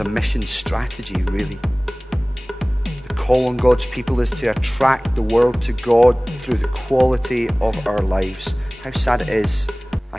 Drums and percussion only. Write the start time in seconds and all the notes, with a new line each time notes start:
0.05 cross-stick, closed hi-hat
0.17 kick, closed hi-hat
0.42 open hi-hat
0.54 closed hi-hat
0.66 kick, cross-stick, closed hi-hat, mid tom
0.91 open hi-hat
1.03 closed hi-hat
1.15 kick, closed hi-hat
1.27 cross-stick, closed hi-hat
1.39 open hi-hat, mid tom
1.52 closed hi-hat
1.64 kick, closed hi-hat
1.88 cross-stick, open hi-hat
2.01 closed hi-hat
2.12 kick, closed hi-hat, mid tom
2.37 open hi-hat
2.49 cross-stick, closed hi-hat
2.61 kick, closed hi-hat
2.86 open hi-hat, mid tom
2.98 closed hi-hat
3.10 kick, cross-stick, closed hi-hat
3.23 closed hi-hat
3.34 open hi-hat
3.47 closed hi-hat
3.59 kick, closed hi-hat, mid tom
3.71 cross-stick
3.83 open hi-hat
3.96 closed hi-hat
4.08 kick, closed hi-hat
4.32 cross-stick, open hi-hat, mid tom
4.45 closed hi-hat
4.56 kick, closed hi-hat
4.81 cross-stick, open hi-hat, mid tom
4.93 closed hi-hat
5.05 kick, closed hi-hat
5.18 closed hi-hat
5.30 open hi-hat
5.42 cross-stick, closed hi-hat
5.54 kick, closed hi-hat, mid tom
5.78 open hi-hat
5.91 closed hi-hat
6.03 kick, cross-stick, closed hi-hat
6.27 open hi-hat, mid tom
6.40 closed hi-hat
6.51 kick, closed hi-hat
6.64 cross-stick
6.76 open hi-hat
6.88 closed hi-hat
7.00 kick, closed hi-hat, mid tom
7.13 closed hi-hat
7.25 cross-stick, open hi-hat
7.37 closed hi-hat
7.49 kick, closed hi-hat
7.73 open hi-hat, mid tom
7.86 cross-stick
7.98 kick, closed hi-hat
8.22 open hi-hat
8.35 closed hi-hat
8.47 kick, cross-stick, closed hi-hat, mid tom
8.71 open hi-hat
8.83 closed hi-hat
8.95 kick, closed hi-hat
9.08 cross-stick, closed hi-hat
9.20 open hi-hat, mid tom
9.32 closed hi-hat
9.44 kick, closed hi-hat
9.69 cross-stick, open hi-hat
9.81 closed hi-hat
9.93 kick, closed hi-hat, mid tom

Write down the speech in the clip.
a mission strategy, really. The call on God's people is to attract the world to God through the quality of our lives. How sad it is. I